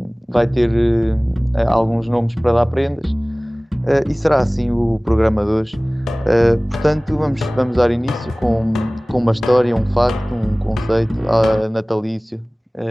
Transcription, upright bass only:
0.36 C2
1.02 C2
1.36 B1
1.70 A1
2.37 E2
3.04 D2
3.72 B1
4.06 A1
4.39 G1
5.07 D2
5.73 C2
6.40 G1
7.08 A1
7.75 E2
8.42 D2
9.09 A1
9.76 G1
10.43 G1
10.77 A1
11.10 A#1

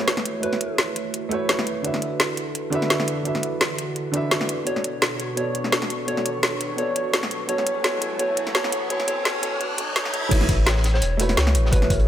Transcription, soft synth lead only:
0.43 B4
4.67 C#5
5.37 C#5
6.08 C#5
6.78 C#5
7.49 C#5
7.84 C#5
8.19 C#5
8.55 C#5
8.90 C#5
9.08 C#5
9.25 C#5
9.43 C#5
9.60 C#5
9.78 C#5
9.96 C#5
10.13 C#5
10.31 C#5
10.94 C#5
11.72 B4

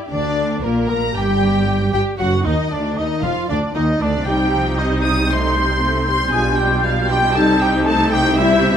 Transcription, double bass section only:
0.11 D2
0.63 A#1
0.89 A#1
1.15 G1
1.93 G1
2.19 F#1
2.46 D#2
2.72 D2
2.98 D#2
3.24 F1
3.50 D2
3.75 D#2
4.02 D2
4.27 C2
6.34 B1
7.36 C2

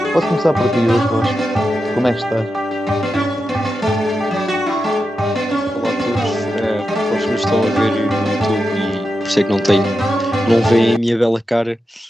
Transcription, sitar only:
0.05 G#4
0.22 G#3
0.38 G4
0.56 G3
0.73 B3
0.89 C#4
1.24 B3
1.39 B3
1.56 G#3
1.72 G4
1.88 G4
2.04 G4
2.21 G4
2.38 G4
2.55 G4
2.71 G4
2.87 G3
3.03 B3
3.13 C#4 E4
3.49 B3
3.65 B3
3.82 G#3
4.02 G4
4.19 G4
4.31 F#3
4.49 F#4
4.66 E4
4.84 G#3
5.02 G4
5.18 G3
5.35 B3
5.51 C#4
5.84 B3
5.99 B3
6.16 G#3
6.31 G4
6.49 G4
6.63 G4
6.78 G4
6.88 G3
6.95 G#3
7.12 G4
7.26 G4
7.47 G3
7.62 B3
7.76 C#4
7.92 G4
8.11 B3
8.26 B3
8.41 G#3
8.56 G4
8.72 G4
8.89 G4
9.05 G4
9.21 G4
9.36 G4
9.52 G4
9.67 G3
9.84 B3
9.99 C#4
10.33 B3
10.49 B3
10.64 G#3
10.79 G4

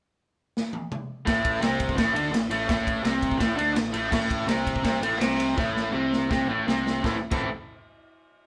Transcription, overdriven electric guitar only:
1.26 A2 A3
1.61 C3 C4
1.97 A2 A3
2.14 D3 D4
2.33 A2
2.50 A2 A3
2.68 A2 A3
3.03 C3 C4
3.38 A2 A3
3.57 D3 D4
3.75 A2
3.93 A2 A3
4.11 A2 A3
4.47 C3 C4
4.83 C3 C4
5.01 A2 A3
5.20 C3 C4
5.56 A2 A3
5.93 C3 C4
6.30 C3 C4
6.48 A2 A3
6.67 C3 C4
7.04 A2 E3 C4 E4 A4
7.31 A2 E3 C4 E4 A4

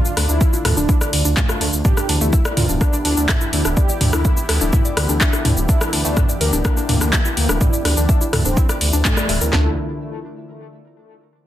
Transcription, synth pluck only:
0.17 D4
0.29 D4
0.41 F5
0.53 F4
0.65 A4
0.77 D4
0.89 E4
1.01 D5
1.25 D4
1.49 F4
1.61 D4
1.85 D4
1.97 D4
2.09 D4
2.21 A3
2.33 E5
2.45 D5
2.57 A#4
2.69 D4
2.81 D4
2.93 D4
3.05 D4
3.17 D4
3.29 E5
3.41 E4
3.65 D4
3.77 D5
3.89 D5
4.01 D4
4.13 D4
4.25 E5
4.37 E4
4.49 A4
4.61 D4
4.73 E4
4.85 D5
5.09 D4
5.21 E5
5.33 E4
5.45 D4
5.69 D4
5.81 D4
5.93 D4
6.05 A3
6.17 E5
6.29 D5
6.41 A#4
6.53 D4
6.65 D4
6.77 D4
6.89 D4
7.01 D4
7.13 E5
7.25 E4
7.49 D4
7.61 D5
7.73 D5
7.85 D4
7.97 D4
8.09 E5
8.21 E4
8.33 A4
8.45 D4
8.57 E4
8.69 D5
8.93 D4
9.17 D5
9.29 E5
9.41 A#4
9.53 D4

